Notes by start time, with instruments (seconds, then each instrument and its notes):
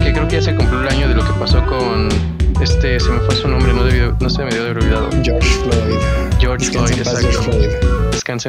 Already playing: alto saxophone E4
0.00 fingered electric bass A1, tine electric piano G3 D4 F#4, tenor saxophone B4, kick, closed hi-hat
0.14 clean electric guitar B3 D4 G4 B4, closed hi-hat
0.30 fingered electric bass G1, tine electric piano E3, alto saxophone G4, muted clean electric guitar stroke, closed hi-hat
0.45 alto saxophone E4, muted clean electric guitar stroke
0.59 tine electric piano G3 D4 F#4, clean electric guitar B3 D4 G4 C#5, alto saxophone D4, kick, open hi-hat
0.75 clean electric guitar B3 D4 G4 C#5, tine electric piano D4 F#4
0.90 fingered electric bass B1, muted clean electric guitar stroke, snare, clap, closed hi-hat
1.04 tine electric piano G3 D4 F#4, alto saxophone E4, muted clean electric guitar stroke
1.19 fingered electric bass G1, tine electric piano E3, clean electric guitar B3 D4 G4 C#5, alto saxophone D4, open hi-hat
1.35 tine electric piano G3 D4 F#4, muted clean electric guitar stroke
1.49 fingered electric bass E1, tine electric piano E3, clean electric guitar B3 D4 G4 B4, alto saxophone E4, kick, closed hi-hat
1.64 alto saxophone G4, muted clean electric guitar stroke
1.80 tine electric piano G3 D4 F#4, muted clean electric guitar stroke, closed hi-hat
1.94 fingered electric bass E1, clean electric guitar B3 D4 G4 C#5, tine electric piano D4 F#4
2.10 fingered electric bass E2, tine electric piano D4 F#4, muted clean electric guitar stroke, snare, clap, closed hi-hat
2.25 tine electric piano E3, muted clean electric guitar stroke
2.40 tine electric piano G3 D4 F#4, muted fingered electric bass stroke, kick, closed hi-hat
2.55 fingered electric bass E2, clean electric guitar B3 D4 G4 B4, closed hi-hat
2.70 fingered electric bass A1, tine electric piano E3, alto saxophone B4, muted clean electric guitar stroke, kick, closed hi-hat
2.85 muted clean electric guitar stroke
2.98 tine electric piano G3 D4 F#4, clean electric guitar B3 D4 G4 C#5, alto saxophone A4, kick, open hi-hat
3.15 fingered electric bass G1, clean electric guitar B3 D4 G4 C#5, tine electric piano D4 F#4
3.30 muted clean electric guitar stroke, snare, clap, closed hi-hat
3.45 fingered electric bass B1, tine electric piano G3 D4 F#4, muted clean electric guitar stroke
3.59 fingered electric bass B1, tine electric piano E3, clean electric guitar B3 D4 G4 C#5, alto saxophone G4, kick, open hi-hat
3.75 fingered electric bass A#1, tine electric piano G3 D4 F#4, clean electric guitar B3 D4 G4 B4
3.90 fingered electric bass A1, tine electric piano A2 E3, clean electric guitar G3 C#4 F#4 B4, kick, closed hi-hat
4.05 muted clean electric guitar stroke
4.20 fingered electric bass A1, tine electric piano G3 B3 C#4 F#4, muted clean electric guitar stroke, closed hi-hat
4.35 clean electric guitar G3 C#4 F#4 C#5, tine electric piano C#4 F#4
4.50 tine electric piano C#4 F#4, muted clean electric guitar stroke, snare, clap, closed hi-hat
4.65 tine electric piano A2 E3, muted clean electric guitar stroke
4.81 fingered electric bass C#2, tine electric piano G3 B3 C#4 F#4, alto saxophone C#4, tenor saxophone B4, kick, closed hi-hat
4.94 clean electric guitar G3 C#4 F#4 B4, closed hi-hat
5.10 fingered electric bass B1, tine electric piano A2 E3, alto saxophone E4, muted clean electric guitar stroke, closed hi-hat
5.25 muted clean electric guitar stroke
5.40 clean electric guitar G3 C#4 F#4 C#5, tine electric piano G3 B3 C#4 F#4, alto saxophone G4, kick, open hi-hat
5.55 clean electric guitar G3 C#4 F#4 C#5, tine electric piano C#4 F#4
5.70 fingered electric bass E2, alto saxophone A4, muted clean electric guitar stroke, snare, clap, closed hi-hat
5.86 tine electric piano G3 B3 C#4 F#4, muted clean electric guitar stroke
5.91 alto saxophone C#5
6.01 fingered electric bass B1, tine electric piano A2 E3, clean electric guitar G3 C#4 F#4 C#5, open hi-hat
6.16 tine electric piano G3 B3 C#4 F#4, muted clean electric guitar stroke
6.31 fingered electric bass A1, tine electric piano A2 E3, clean electric guitar G3 C#4 F#4 B4, kick, closed hi-hat
6.46 muted clean electric guitar stroke
6.61 tine electric piano G3 B3 C#4 F#4, muted clean electric guitar stroke, open hi-hat
6.76 fingered electric bass A1, clean electric guitar G3 C#4 F#4 C#5, tine electric piano C#4 F#4
6.92 fingered electric bass A2, tine electric piano C#4 F#4, muted clean electric guitar stroke, snare, clap, closed hi-hat
7.07 tine electric piano A2 E3, muted clean electric guitar stroke
7.22 tine electric piano G3 B3 C#4 F#4, alto saxophone C#5, muted fingered electric bass stroke, kick, open hi-hat
7.37 fingered electric bass A2, clean electric guitar G3 C#4 F#4 B4, alto saxophone A#4, closed hi-hat
7.52 fingered electric bass C#2, tine electric piano A2 E3, alto saxophone B4, kick, closed hi-hat
7.68 muted clean electric guitar stroke
7.82 tine electric piano G3 B3 C#4 F#4, clean electric guitar G3 C#4 F#4 C#5, kick, open hi-hat
7.97 fingered electric bass A1, clean electric guitar G3 C#4 F#4 C#5, tine electric piano C#4 F#4, alto saxophone A4
8.12 tine electric piano C#4 F#4, snare, clap, closed hi-hat